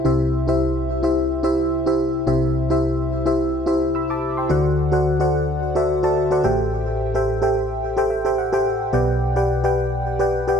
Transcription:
0.05 2.23 C2 medium
0.05 2.23 C3 medium
0.05 0.45 E4 medium
0.05 0.45 G4 medium
0.05 0.45 C5 medium
0.05 0.45 E5 medium
0.48 0.99 E4 medium
0.48 0.99 G4 medium
0.48 0.99 C5 medium
0.48 1.00 E5 medium
1.03 1.41 E4 medium
1.03 1.41 G4 medium
1.03 1.41 C5 medium
1.03 1.41 E5 medium
1.43 1.83 E4 medium
1.43 1.83 G4 medium
1.43 1.84 C5 medium
1.43 1.84 E5 loud
1.86 2.24 E4 medium
1.86 2.24 G4 medium
1.86 2.25 C5 medium
1.86 2.25 E5 medium
2.27 4.45 C2 medium
2.27 4.45 C3 medium
2.27 2.67 E4 medium
2.27 2.67 G4 medium
2.27 2.67 C5 medium
2.27 2.67 E5 medium
2.70 3.21 E4 medium
2.70 3.21 G4 medium
2.70 3.22 C5 medium
2.70 3.22 E5 medium
3.26 3.63 E4 medium
3.26 3.64 G4 medium
3.26 3.64 C5 medium
3.26 3.64 E5 medium
3.66 4.06 E4 medium
3.66 4.06 G4 medium
3.66 4.06 C5 medium
3.66 4.06 E5 medium
3.95 4.09 B5 medium
3.95 4.09 E6 medium
4.10 4.36 A5 medium
4.10 4.36 D6 medium
4.37 4.64 G5 medium
4.37 4.63 C6 medium
4.49 6.40 D2 medium
4.49 6.40 D3 medium
4.49 4.89 F#4 medium
4.49 4.89 A4 medium
4.49 4.89 C5 medium
4.49 4.90 D5 medium
4.49 4.90 F#5 loud
4.92 5.18 F#4 medium
4.92 5.18 A4 medium
4.92 5.18 C5 medium
4.92 5.18 D5 medium
4.92 5.18 F#5 loud
5.20 5.71 F#4 medium
5.20 5.71 A4 medium
5.20 5.71 C5 medium
5.20 5.72 D5 medium
5.20 5.72 F#5 medium
5.75 6.01 F#4 medium
5.75 6.01 A4 medium
5.75 6.01 C5 medium
5.75 6.02 D5 medium
5.75 6.02 E5 loud
6.03 6.29 F#4 medium
6.03 6.29 A4 medium
6.03 6.29 C5 medium
6.03 6.29 D5 medium
6.03 6.29 A5 medium
6.31 6.44 F#4 medium
6.31 6.43 A4 medium
6.31 6.43 C5 medium
6.31 6.44 D5 medium
6.31 6.44 F#5 loud
6.44 8.62 A1 medium
6.44 8.62 A2 medium
6.44 7.09 G4 medium
6.44 7.09 A4 medium
6.44 7.09 C5 medium
6.44 7.09 E5 medium
6.44 7.10 G5 loud
7.14 7.40 G4 medium
7.14 7.40 A4 medium
7.14 7.40 C5 medium
7.14 7.41 E5 medium
7.14 7.41 G5 medium
7.42 7.93 G4 medium
7.42 7.93 A4 medium
7.42 7.94 C5 medium
7.42 7.94 E5 medium
7.42 7.94 G5 medium
7.97 8.23 G4 medium
7.97 8.23 A4 medium
7.97 8.23 C5 medium
7.97 8.09 E5 medium
7.97 8.24 G5 loud
8.10 8.24 E5 medium
8.25 8.51 G4 medium
8.25 8.51 A4 medium
8.25 8.51 C5 medium
8.25 8.51 E5 medium
8.25 8.51 G5 loud
8.38 8.52 F#5 medium
8.53 8.91 G4 medium
8.53 8.91 A4 medium
8.53 8.91 C5 medium
8.53 8.91 E5 medium
8.53 8.91 G5 loud
8.93 10.59 B1 medium
8.93 10.59 B2 medium
8.93 9.33 G4 medium
8.93 9.33 B4 medium
8.93 9.33 D5 medium
8.93 9.34 F#5 medium
8.93 9.34 G5 loud
9.36 9.62 G4 medium
9.36 9.62 B4 medium
9.36 9.62 D5 medium
9.36 9.62 F#5 medium
9.36 9.62 G5 medium
9.64 10.15 G4 medium
9.64 10.15 B4 medium
9.64 10.16 D5 medium
9.64 10.16 F#5 medium
9.64 10.16 G5 loud
10.19 10.45 G4 medium
10.19 10.45 B4 medium
10.19 10.46 D5 medium
10.19 10.46 F#5 medium
10.19 10.46 G5 loud
10.48 10.59 G4 medium
10.48 10.59 B4 medium
10.48 10.59 D5 medium
10.48 10.59 F#5 medium
10.48 10.59 G5 loud

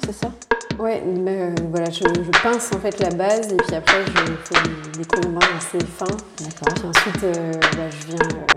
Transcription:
0.03 kick loud
0.03 closed hi-hat medium
0.23 kick loud
0.42 closed hi-hat medium
0.51 cross-stick medium
0.61 closed hi-hat medium
0.71 kick medium
1.57 kick loud
1.57 closed hi-hat medium
1.76 closed hi-hat soft
1.86 closed hi-hat medium
1.96 closed hi-hat soft
2.02 cross-stick medium
2.02 closed hi-hat soft
2.08 closed hi-hat medium
2.15 kick loud
2.15 closed hi-hat medium
2.34 clap loud
2.34 closed hi-hat medium
2.53 closed hi-hat medium
2.72 kick loud
2.72 closed hi-hat medium
2.92 closed hi-hat medium
2.98 kick loud
2.98 closed hi-hat medium
3.04 closed hi-hat medium
3.11 closed hi-hat medium
3.30 closed hi-hat soft
3.30 open hi-hat medium
3.37 closed hi-hat medium
3.43 closed hi-hat medium
3.49 closed hi-hat medium
3.59 cross-stick medium
3.59 closed hi-hat soft
3.69 kick loud
3.69 closed hi-hat medium
3.88 clap loud
3.88 closed hi-hat medium
4.07 kick loud
4.17 clap medium
4.26 kick loud
4.26 closed hi-hat medium
4.46 closed hi-hat medium
4.52 clap medium
4.52 closed hi-hat medium
4.58 closed hi-hat soft
4.65 kick loud
4.65 closed hi-hat medium
4.84 closed hi-hat soft
4.94 closed hi-hat medium
5.03 closed hi-hat soft
5.10 cross-stick medium
5.10 closed hi-hat medium
5.16 closed hi-hat medium
5.23 kick loud
5.23 closed hi-hat medium
5.42 clap loud
5.42 closed hi-hat medium
5.61 closed hi-hat medium
5.80 kick loud
5.80 closed hi-hat medium
5.99 closed hi-hat medium
6.06 kick loud
6.06 closed hi-hat medium
6.12 closed hi-hat medium
6.19 closed hi-hat medium
6.38 closed hi-hat medium
6.38 open hi-hat medium
6.44 closed hi-hat medium
6.51 closed hi-hat medium
6.57 closed hi-hat soft
6.64 cross-stick medium
6.64 closed hi-hat medium
6.70 closed hi-hat medium
6.76 kick loud
6.76 closed hi-hat medium
6.96 clap loud
6.96 closed hi-hat medium
7.15 kick loud
7.34 closed hi-hat medium
7.53 closed hi-hat soft
7.63 clap medium
7.63 closed hi-hat medium
7.72 kick loud
7.72 closed hi-hat medium
7.92 closed hi-hat soft
8.01 closed hi-hat medium
8.11 closed hi-hat soft
8.17 cross-stick medium
8.17 closed hi-hat medium
8.24 closed hi-hat medium
8.30 kick loud
8.30 closed hi-hat medium
8.49 closed hi-hat medium

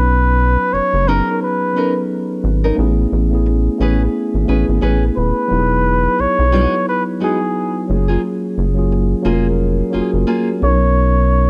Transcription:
0.00 0.57 B1 loud
0.00 0.95 F#3 medium
0.00 0.95 B3 medium
0.00 0.96 C#4 medium
0.00 0.96 D#4 medium
0.00 0.75 B4 medium
0.00 0.97 B4 medium
0.73 0.81 F#1 medium
0.73 1.10 C#5 loud
0.73 muted nylon-string guitar stroke soft
0.94 1.22 F#1 loud
1.04 1.68 F#3 medium
1.04 1.68 B3 medium
1.04 1.69 C#4 medium
1.04 1.28 C#4 medium
1.04 1.70 D#4 medium
1.04 1.41 A#4 loud
1.09 1.29 D#4 medium
1.09 1.70 G#4 medium
1.09 1.29 A#4 medium
1.42 2.05 B4 medium
1.73 2.68 F#3 medium
1.73 2.69 B3 medium
1.73 2.69 C#4 medium
1.73 1.92 C#4 medium
1.73 2.69 D#4 medium
1.73 1.93 D#4 medium
1.78 1.84 A4 medium
1.78 1.93 A#4 medium
1.84 2.73 B4 medium
2.44 2.72 G#1 loud
2.64 2.76 C#4 soft
2.64 2.76 D#4 medium
2.64 2.76 A#4 medium
2.75 3.06 A1 loud
2.75 3.24 A3 loud
2.75 3.25 B3 medium
2.75 3.25 C#4 medium
2.75 3.26 E4 medium
2.80 3.26 G#4 loud
3.12 3.69 A1 loud
3.30 3.75 A3 medium
3.30 3.75 B3 medium
3.30 3.76 C#4 medium
3.30 3.76 E4 medium
3.35 3.77 G#4 medium
3.46 muted nylon-string guitar stroke soft
3.78 4.08 A1 medium
3.78 4.41 A3 medium
3.78 4.41 B3 medium
3.78 4.42 C#4 medium
3.78 4.01 C#4 medium
3.78 4.43 E4 medium
3.78 4.01 G#4 medium
3.78 4.02 B4 medium
3.83 4.43 G#4 medium
4.34 4.46 G#1 medium
4.45 4.65 A1 medium
4.45 5.40 A3 medium
4.45 5.41 B3 medium
4.45 4.65 C#4 medium
4.45 5.42 C#4 medium
4.45 5.42 E4 medium
4.45 4.65 G#4 medium
4.45 4.65 B4 medium
4.50 5.43 G#4 medium
4.69 4.80 G#1 medium
4.81 5.11 A1 medium
4.81 5.02 C#4 medium
4.81 5.03 G#4 medium
4.81 5.03 B4 medium
5.17 5.33 D#1 loud
5.17 6.22 B4 medium
5.48 6.08 E1 loud
5.48 6.43 F#3 medium
5.48 6.43 B3 medium
5.48 6.44 D#4 medium
5.48 6.44 E4 medium
5.53 5.58 G4 medium
5.59 6.48 G#4 medium
6.18 6.27 B1 soft
6.18 6.87 C#5 loud
6.18 muted nylon-string guitar stroke soft
6.39 6.67 B1 loud
6.51 7.14 F#3 medium
6.51 6.74 G#3 medium
6.51 7.14 B3 medium
6.51 6.74 D#4 medium
6.51 7.15 D#4 medium
6.51 7.15 E4 medium
6.51 6.75 F#4 medium
6.55 7.16 B4 medium
6.89 7.03 B4 medium
7.19 7.86 F#3 medium
7.19 7.37 G#3 medium
7.19 7.88 B3 medium
7.19 7.37 D#4 medium
7.19 7.89 D#4 medium
7.19 7.89 E4 medium
7.19 7.38 F#4 medium
7.24 7.29 F#4 medium
7.24 7.86 G#4 medium
7.30 7.91 G#4 medium
7.88 8.18 F#1 loud
7.88 8.66 F#3 medium
7.88 7.96 G#3 medium
7.88 8.67 C#4 medium
7.88 8.68 F4 medium
7.92 8.70 A#3 medium
7.92 8.68 G#4 medium
8.08 8.21 A#3 soft
8.08 8.21 F4 medium
8.08 8.20 G#4 medium
8.58 9.15 F#1 loud
8.74 9.19 F#3 medium
8.74 9.20 A#3 medium
8.74 9.20 C#4 medium
8.74 9.21 F4 medium
8.79 9.22 G#4 medium
8.92 muted nylon-string guitar stroke soft
9.22 9.83 F1 medium
9.22 9.86 F#3 medium
9.22 9.86 A#3 medium
9.22 9.46 A#3 medium
9.22 9.87 C#4 medium
9.22 9.46 F4 medium
9.22 9.88 F4 medium
9.22 9.46 G#4 medium
9.27 9.33 G#4 medium
9.33 9.91 A#4 medium
9.90 10.58 F#3 medium
9.90 10.60 A#3 medium
9.90 10.10 A#3 medium
9.90 10.61 C#4 medium
9.90 10.10 F4 medium
9.90 10.61 F4 medium
9.90 10.10 G#4 medium
9.94 10.02 F#1 soft
9.94 10.01 F#4 medium
10.02 10.65 G#4 medium
10.14 10.25 F#1 medium
10.27 10.48 A#3 medium
10.27 10.48 F4 medium
10.27 10.48 G#4 medium
10.59 11.48 B1 loud
10.59 11.50 F#3 medium
10.59 11.50 B3 medium
10.59 11.50 C#4 medium
10.59 11.50 D#4 medium
10.59 11.50 C#5 medium
10.64 11.50 A#4 medium

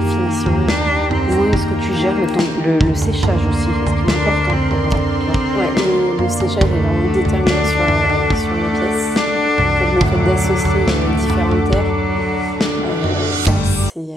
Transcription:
0.00 0.42 D#2 medium
0.00 0.24 D#3 medium
0.00 1.52 D#3 medium
0.00 0.71 A#3 medium
0.00 0.67 A#3 medium
0.00 2.77 G4 medium
0.00 2.78 G5 medium
0.00 2.77 A#5 medium
0.25 0.67 D#3 soft
0.46 0.66 D#2 medium
0.46 0.87 G4 medium
0.46 floor tom medium
0.67 2.76 D#2 medium
0.67 1.10 D#3 soft
0.67 1.74 A#3 medium
0.67 1.11 D4 loud
0.67 snare loud
0.89 1.31 G4 medium
1.11 1.52 D#3 medium
1.11 1.56 C4 medium
1.11 1.95 D#4 medium
1.11 floor tom medium
1.32 2.16 G4 medium
1.32 floor tom medium
1.53 2.80 D#3 medium
1.53 1.95 D#3 medium
1.53 2.81 A#3 medium
1.53 kick medium
1.53 floor tom medium
1.74 2.38 A#3 soft
1.96 2.38 D#3 medium
1.96 2.89 D#4 medium
2.17 2.58 G4 medium
2.39 2.80 D#3 medium
2.39 snare medium
2.60 2.89 G4 medium
2.80 3.20 D2 medium
2.80 3.22 D3 medium
2.80 3.21 D3 medium
2.80 6.57 A#4 medium
2.80 6.57 D5 medium
2.80 6.57 C6 medium
2.80 kick medium
2.80 floor tom medium
3.01 3.86 A#4 medium
3.01 floor tom medium
3.22 3.82 D2 loud
3.22 3.63 D3 medium
3.22 4.92 D3 medium
3.22 4.04 A#3 medium
3.22 floor tom loud
3.44 4.07 C4 medium
3.65 4.06 D3 soft
3.65 4.50 D4 medium
3.86 4.06 D2 medium
3.86 4.28 A#4 medium
3.86 floor tom medium
4.07 6.57 D2 loud
4.07 4.48 D3 medium
4.07 5.12 C4 medium
4.07 4.54 D4 loud
4.07 snare loud
4.29 4.70 A#4 medium
4.49 4.90 D3 soft
4.49 4.94 C4 medium
4.49 5.34 D4 medium
4.49 floor tom medium
4.71 5.54 A#4 medium
4.71 floor tom soft
4.92 5.33 D3 medium
4.92 6.61 D3 medium
4.92 6.16 C4 medium
4.92 kick medium
4.92 floor tom medium
5.13 5.75 C4 medium
5.34 5.75 D3 medium
5.34 6.18 D4 medium
5.34 kick medium
5.55 5.96 A#4 medium
5.77 6.59 D3 medium
5.77 6.70 C4 medium
5.77 snare loud
5.97 6.39 A#4 medium
6.18 6.59 A#3 medium
6.18 6.83 D4 medium
6.18 floor tom medium
6.40 6.70 A#4 medium
6.40 floor tom medium
6.60 7.21 D2 medium
6.60 7.02 D3 medium
6.60 8.31 D3 medium
6.60 7.43 A3 medium
6.60 13.42 A4 medium
6.60 13.42 F#5 medium
6.60 13.42 D6 medium
6.60 kick loud
6.60 floor tom loud
6.83 7.46 D4 medium
7.03 7.44 D3 medium
7.03 7.88 F#4 medium
7.25 7.45 D2 medium
7.25 7.66 A4 medium
7.25 floor tom medium
7.45 9.55 D2 medium
7.45 7.87 D3 medium
7.45 8.53 D4 medium
7.45 8.34 D4 loud
7.45 snare loud
7.68 8.09 A4 medium
7.88 8.29 D3 medium
7.88 8.73 F#4 medium
7.88 floor tom medium
8.09 8.94 A4 medium
8.09 floor tom medium
8.30 8.71 D3 medium
8.30 10.01 D3 medium
8.30 9.18 A3 loud
8.30 kick medium
8.30 floor tom medium
8.53 9.16 D4 medium
8.73 9.13 D3 medium
8.73 9.58 F#4 medium
8.95 9.37 A4 medium
9.15 9.57 D3 medium
9.15 10.22 D4 medium
9.15 10.05 D4 loud
9.15 snare medium
9.38 9.79 A4 medium
9.58 9.99 C2 medium
9.58 10.43 D3 medium
9.58 10.43 F#4 medium
9.58 floor tom medium
9.81 10.64 A4 medium
10.01 10.61 D2 loud
10.01 13.43 A2 medium
10.01 11.72 D3 medium
10.01 10.90 F#3 medium
10.01 kick loud
10.01 floor tom loud
10.22 10.87 D4 medium
10.44 10.85 D3 medium
10.44 11.29 F#4 medium
10.65 10.85 D2 medium
10.65 11.07 A4 medium
10.65 floor tom medium
10.86 13.42 D2 medium
10.86 11.28 D3 medium
10.86 11.74 A3 medium
10.86 11.94 D4 medium
10.86 snare loud
11.09 11.50 A4 medium
11.29 11.70 D3 medium
11.29 12.15 F#4 medium
11.29 floor tom medium
11.51 12.37 A4 medium
11.51 floor tom medium
11.72 12.14 D3 medium
11.72 13.90 D3 medium
11.72 13.00 F#3 medium
11.72 kick medium
11.72 floor tom medium
11.72 reverse cymbal medium
11.95 12.59 D4 medium
12.16 12.58 D3 medium
12.16 13.03 F#4 medium
12.38 12.80 A4 medium
12.60 13.02 D3 medium
12.60 13.69 D4 medium
12.60 snare loud
12.82 13.24 A4 medium
13.04 13.45 D3 medium
13.04 13.55 F#4 medium
13.04 floor tom medium
13.25 13.47 A4 medium
13.46 13.90 G1 loud
13.46 13.90 G2 medium
13.46 13.88 G3 medium
13.46 13.67 A3 medium
13.46 13.89 G4 medium
13.46 13.90 G5 medium
13.46 13.90 A#5 medium
13.46 13.90 D6 loud
13.46 kick medium
13.46 floor tom loud
13.46 crash loud
13.46 tambourine soft
13.46 impact medium
13.69 13.90 D4 medium

